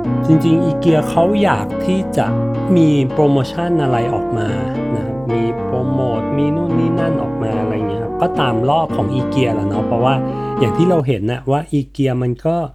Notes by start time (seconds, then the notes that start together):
0.04 B2 D#3 A3 C#4
0.30 D#3 A3 C#4
0.87 D#3 A3 B3 C#4
1.14 F#2 C#4
1.43 B3
1.70 D#3 A3 C#4
1.99 B3
2.25 A#2 D#3 G#3 C#4
2.54 D#3 G#3 C#4
3.09 D#3 G#3 C#4
3.35 F2
3.65 F4
3.92 D#3 G#3 C#4
4.47 C3 A#3 C4 E4 A4
4.74 A#3 D4 E4 A4
5.02 C4
5.29 A#3 E4 A4
5.58 G2
5.84 D4
6.14 A#3 E4 A4
6.67 B2 D#3 A#3 C#4
6.97 D#3 A#3 C#4
7.51 D#3 A#3 B3 C#4
7.79 F#2 A#3
8.09 F#4
8.34 D#3 A#3 C#4
8.89 G2 F3 A#3 D4
8.93 D4
9.18 F3 A#3 D4
9.73 G#3 A#3 C4 E4
10.00 C3 C4
10.32 G#4
10.56 G#3 A#3 E4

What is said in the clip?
จริงๆอีเกียเขาอยากที่จะมีโปรโมชั่นอะไรออกมานะครับ มีโปรโมท มีนู่นนี่นั่นออกมาอะไรเงี้ยครับ ก็ตามรอบของอีเกียแหละเนาะ เพราะว่าอย่างที่เราเห็นนะว่าอีเกียมันก็